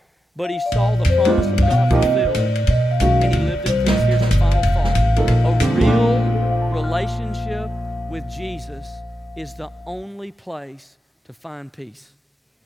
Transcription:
0.44 0.64 F5 medium
0.66 1.09 D5 medium
0.72 1.04 A#1 medium
0.72 kick soft
0.72 ride medium
1.05 1.37 F2 medium
1.05 kick soft
1.05 hi-hat pedal soft
1.05 ride medium
1.10 1.29 C5 medium
1.25 1.36 G#3 medium
1.25 1.37 B3 medium
1.25 1.37 D4 medium
1.25 1.38 F4 medium
1.25 ride medium
1.30 1.39 D#5 medium
1.37 1.69 G2 medium
1.37 kick soft
1.42 1.61 D5 medium
1.58 kick medium
1.58 ride medium
1.63 1.94 F5 medium
1.70 2.02 B2 medium
1.70 hi-hat pedal soft
1.90 2.02 F3 medium
1.90 2.02 A#3 medium
1.90 2.02 D#4 medium
1.90 2.03 G4 medium
1.90 kick medium
1.90 ride soft
1.95 2.24 D#5 medium
2.02 2.22 C3 medium
2.02 kick soft
2.02 ride medium
2.24 2.37 C5 medium
2.24 muted upright bass stroke soft
2.35 2.67 A2 medium
2.35 kick soft
2.35 hi-hat pedal soft
2.35 ride medium
2.39 2.71 D5 medium
2.55 ride soft
2.67 3.00 B2 medium
2.67 2.91 D#5 medium
2.67 kick soft
2.67 ride medium
2.91 3.01 F5 medium
3.00 3.32 B1 medium
3.00 3.33 D#3 medium
3.00 3.34 G#3 soft
3.00 3.34 C#4 soft
3.00 3.34 F#4 medium
3.00 3.23 F5 medium
3.00 kick soft
3.00 hi-hat pedal medium
3.00 ride medium
3.21 3.68 D5 medium
3.21 ride soft
3.33 3.53 D2 medium
3.33 kick soft
3.33 ride medium
3.55 muted upright bass stroke soft
3.66 3.97 C2 medium
3.66 3.77 C5 medium
3.66 kick soft
3.66 hi-hat pedal medium
3.66 ride medium
3.86 snare medium
3.86 ride medium
3.99 4.30 A#1 medium
4.10 snare soft
4.20 4.53 D5 medium
4.20 snare soft
4.31 4.62 G1 medium
4.31 kick soft
4.31 hi-hat pedal medium
4.31 ride medium
4.51 5.58 F5 medium
4.51 ride soft
4.63 4.95 F1 medium
4.63 kick soft
4.63 ride medium
4.84 snare soft
4.95 5.27 A1 medium
4.95 kick soft
4.95 hi-hat pedal soft
4.95 ride medium
5.16 5.59 F3 medium
5.16 5.59 A#3 medium
5.16 5.59 D#4 medium
5.16 5.59 A4 medium
5.16 ride soft
5.28 5.60 A#1 medium
5.28 kick soft
5.28 ride medium
5.60 5.80 F2 medium
5.60 5.79 D3 medium
5.60 5.80 G3 soft
5.60 5.80 C4 medium
5.60 5.80 G4 medium
5.60 kick soft
5.60 hi-hat pedal medium
5.60 ride medium
5.75 10.00 A#2 medium
5.75 10.01 F3 medium
5.81 9.98 A#1 medium
5.81 10.03 A3 medium
5.81 10.04 C4 medium
5.81 9.99 F5 medium
5.81 kick medium
5.81 crash medium
5.87 10.06 D4 medium
6.26 9.99 F4 soft
6.34 10.03 A4 soft
6.42 10.07 C5 soft
6.51 10.11 F5 soft
6.61 10.17 A5 soft
6.72 10.22 C6 soft
6.84 10.28 F6 soft

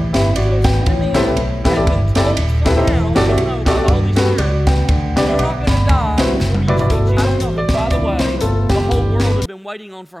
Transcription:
0.00 0.10 A1 medium
0.13 0.33 G1 medium
0.13 0.26 E4 medium
0.13 0.26 G4 medium
0.13 0.26 B4 medium
0.13 0.27 E5 medium
0.13 snare loud
0.13 ride bell medium
0.36 0.79 G#1 medium
0.36 0.63 F#4 medium
0.36 0.63 D5 medium
0.36 ride bell medium
0.64 1.13 B4 medium
0.64 1.12 G5 medium
0.64 kick medium
0.64 snare loud
0.64 ride bell medium
0.86 1.11 A1 loud
0.86 1.61 A2 medium
0.86 kick loud
0.86 ride bell medium
1.14 1.33 C2 medium
1.14 1.21 E4 medium
1.14 1.21 G4 medium
1.14 1.21 A4 medium
1.14 1.21 C5 loud
1.14 snare loud
1.14 ride bell medium
1.25 1.38 E4 medium
1.25 1.39 G4 medium
1.25 1.39 A4 medium
1.25 1.39 B4 medium
1.36 1.61 B1 loud
1.36 ride bell medium
1.64 1.89 A1 loud
1.64 1.71 E4 medium
1.64 1.71 G4 medium
1.64 1.72 A4 medium
1.64 1.72 B4 loud
1.64 kick medium
1.64 snare loud
1.64 ride bell medium
1.75 1.88 E4 medium
1.75 1.89 G4 medium
1.75 1.89 A4 medium
1.75 1.89 D5 medium
1.87 2.11 G1 medium
1.87 kick loud
1.87 ride bell medium
2.15 2.34 F#1 medium
2.15 2.28 E4 medium
2.15 2.28 G4 medium
2.15 2.28 A4 medium
2.15 2.28 D5 medium
2.15 snare loud
2.15 ride bell medium
2.37 2.80 D#1 loud
2.37 ride bell medium
2.65 2.71 E4 medium
2.65 2.72 G4 medium
2.65 2.72 A4 medium
2.65 2.72 B4 medium
2.65 kick loud
2.65 snare loud
2.65 ride bell medium
2.76 2.87 E4 medium
2.76 2.88 G4 medium
2.76 2.88 A4 medium
2.76 2.88 C5 medium
2.87 3.12 E1 loud
2.87 3.62 E3 medium
2.87 kick loud
2.87 ride bell medium
3.15 3.35 G1 medium
3.15 3.22 F#4 medium
3.15 3.22 G4 medium
3.15 3.22 A4 medium
3.15 3.23 D5 loud
3.15 snare loud
3.15 ride bell medium
3.27 3.39 F#4 medium
3.27 3.40 G4 medium
3.27 3.40 A4 medium
3.27 3.40 E5 medium
3.38 3.81 B1 medium
3.38 ride bell medium
3.65 3.72 F#4 medium
3.65 3.72 G4 medium
3.65 3.73 A4 medium
3.65 3.73 D5 loud
3.65 kick medium
3.65 snare loud
3.65 ride bell medium
3.76 3.89 F#4 medium
3.76 3.90 G4 medium
3.76 3.90 A4 medium
3.76 3.90 D5 medium
3.88 4.31 G2 medium
3.88 kick loud
3.88 ride bell medium
4.16 4.28 F#4 medium
4.16 4.29 G4 medium
4.16 4.29 A4 medium
4.16 4.29 B4 medium
4.16 snare loud
4.16 ride bell medium
4.38 4.81 C#2 medium
4.38 4.66 F#4 medium
4.38 4.65 D5 medium
4.38 ride bell medium
4.67 5.15 B4 medium
4.67 5.15 G5 medium
4.67 kick loud
4.67 snare loud
4.67 ride bell medium
4.89 5.13 D2 loud
4.89 5.64 D3 medium
4.89 kick loud
4.89 ride bell medium
5.16 5.36 C2 medium
5.16 5.23 D4 medium
5.16 5.23 G4 medium
5.16 5.23 B4 medium
5.16 5.24 D5 medium
5.16 snare loud
5.16 ride bell medium
5.27 5.40 D4 medium
5.27 5.41 G4 medium
5.27 5.41 B4 medium
5.27 5.39 E5 medium
5.39 5.63 B1 loud
5.39 5.66 F#5 medium
5.39 5.66 D6 medium
5.39 ride bell medium
5.67 5.86 G1 medium
5.67 6.16 D5 medium
5.67 6.16 B5 medium
5.67 kick medium
5.67 snare loud
5.67 ride bell medium
5.89 6.14 D2 medium
5.89 6.64 D3 medium
5.89 kick loud
5.89 ride bell medium
6.17 6.36 C2 medium
6.17 6.30 E4 medium
6.17 6.30 F#4 medium
6.17 6.30 B4 medium
6.17 6.31 C5 medium
6.17 snare loud
6.17 ride bell medium
6.40 6.83 F#1 medium
6.40 snare medium
6.54 high tom medium
6.68 6.74 E4 medium
6.68 6.74 F#4 medium
6.68 6.75 B4 medium
6.68 6.75 D5 medium
6.68 mid tom medium
6.79 6.90 E4 medium
6.79 6.90 F#4 medium
6.79 6.91 B4 medium
6.79 6.91 D5 medium
6.79 floor tom medium
6.90 7.33 G1 loud
6.90 7.87 B2 soft
6.90 7.87 A3 soft
6.90 7.88 F#4 medium
6.90 7.06 A4 medium
6.90 kick medium
6.90 closed hi-hat medium
7.08 7.25 B4 medium
7.18 snare loud
7.18 closed hi-hat medium
7.24 7.59 C5 medium
7.40 7.65 A1 medium
7.40 closed hi-hat medium
7.58 7.73 D5 medium
7.69 7.88 B1 medium
7.69 kick medium
7.69 snare loud
7.69 closed hi-hat medium
7.74 7.90 E5 medium
7.91 8.15 D2 medium
7.91 8.39 F3 medium
7.91 8.39 C4 soft
7.91 8.39 E4 medium
7.91 8.17 D5 medium
7.91 kick loud
7.91 closed hi-hat medium
8.19 8.38 C2 medium
8.19 8.36 C5 medium
8.19 snare loud
8.19 closed hi-hat medium
8.37 8.42 B4 medium
8.37 closed hi-hat medium
8.41 8.66 G1 medium
8.41 8.89 A3 soft
8.41 8.90 B3 soft
8.41 8.90 F4 medium
8.41 8.71 A4 medium
8.69 8.88 F#1 medium
8.69 9.21 G4 loud
8.69 kick medium
8.69 snare loud
8.69 closed hi-hat medium
8.91 9.35 G1 medium
8.91 9.27 E3 soft
8.91 9.27 B3 soft
8.91 9.28 D4 medium
8.91 kick medium
8.91 closed hi-hat medium
9.20 snare loud
9.20 closed hi-hat medium
9.25 9.46 B4 medium
9.42 9.46 B1 medium
9.42 closed hi-hat medium

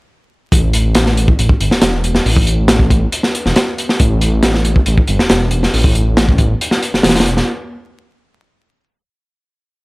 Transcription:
0.52 1.33 A1 loud
0.52 kick loud
0.52 closed hi-hat medium
0.73 closed hi-hat medium
0.95 snare loud
0.95 closed hi-hat medium
1.06 snare soft
1.17 closed hi-hat medium
1.28 kick loud
1.39 1.53 A1 loud
1.39 closed hi-hat medium
1.49 kick loud
1.60 1.71 G1 medium
1.60 closed hi-hat medium
1.71 1.80 E1 soft
1.71 snare medium
1.82 2.19 E1 medium
1.82 snare loud
1.82 closed hi-hat loud
2.04 closed hi-hat medium
2.15 snare medium
2.25 3.06 A1 loud
2.25 open hi-hat medium
2.36 kick medium
2.47 closed hi-hat medium
2.68 snare loud
2.68 closed hi-hat loud
2.79 kick medium
2.90 kick loud
2.90 closed hi-hat medium
3.12 closed hi-hat medium
3.23 snare soft
3.35 closed hi-hat medium
3.45 3.52 E1 loud
3.45 snare soft
3.56 snare loud
3.56 closed hi-hat medium
3.78 closed hi-hat medium
3.89 snare soft
4.00 4.81 A1 loud
4.00 kick loud
4.00 closed hi-hat medium
4.21 closed hi-hat medium
4.43 snare loud
4.43 closed hi-hat medium
4.54 snare medium
4.65 closed hi-hat medium
4.76 kick loud
4.86 5.01 A1 loud
4.86 closed hi-hat medium
4.98 kick medium
5.07 5.19 G1 loud
5.07 closed hi-hat medium
5.19 5.28 E1 soft
5.19 snare medium
5.30 5.67 E1 medium
5.30 snare loud
5.30 closed hi-hat medium
5.51 closed hi-hat medium
5.63 snare soft
5.74 6.54 A1 loud
5.74 open hi-hat medium
5.84 kick loud
5.95 closed hi-hat medium
6.17 snare loud
6.17 closed hi-hat medium
6.29 kick loud
6.38 kick medium
6.38 closed hi-hat medium
6.61 closed hi-hat medium
6.71 snare medium
6.83 closed hi-hat medium
6.93 7.02 E1 soft
6.93 snare soft
7.03 7.41 E1 medium
7.03 snare medium
7.03 closed hi-hat medium
7.09 snare loud
7.09 closed hi-hat medium
7.16 snare medium
7.16 closed hi-hat medium
7.20 snare medium
7.20 closed hi-hat medium
7.26 closed hi-hat medium
7.37 snare medium

